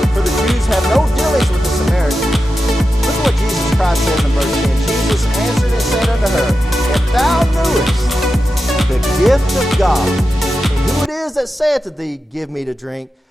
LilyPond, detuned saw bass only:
\new Staff \with { instrumentName = "Detuned saw bass" } { \clef bass \time 4/4 \key a \major \tempo 4 = 130 d,8. d,4 d,8. d,8. d,8. | a,,8. a,,4 a,,8. a,,8. a,,8. | a,,8. a,,4 a,,8. a,,8. a,8. | b,,8. b,,4 b,,8. b,,8. b,,8. |
b,,8. b,,4 b,,4 b,,8. b,,8 | fis,8. fis,4 fis,8. fis,8. fis,8. | }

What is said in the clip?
For the Jews have no dealings with the Samaritans. Look at what Jesus Christ says in verse 10. Jesus answered and said unto her, If thou knewest the gift of God, and who it is that saith to thee, Give me to drink,